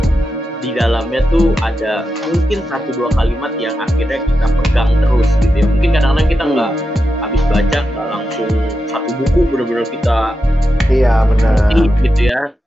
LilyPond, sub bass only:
\new Staff \with { instrumentName = "Sub bass" } { \clef bass \time 4/4 \key ees \minor \tempo 4 = 78 ees,,8 r4 ees,,8 r2 | ees,,8 r4 ees,,8 aes,,2 | ees,,8 r4 ees,,8 r2 | ees,,8 r4 ees,,8 aes,,2 | }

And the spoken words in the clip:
di dalamnya tuh ada mungkin satu dua kalimat yang akhirnya kita pegang terus gitu ya. Mungkin kadang-kadang kita nggak hmm. habis baca nggak langsung satu buku benar-benar kita iya benar gitu ya.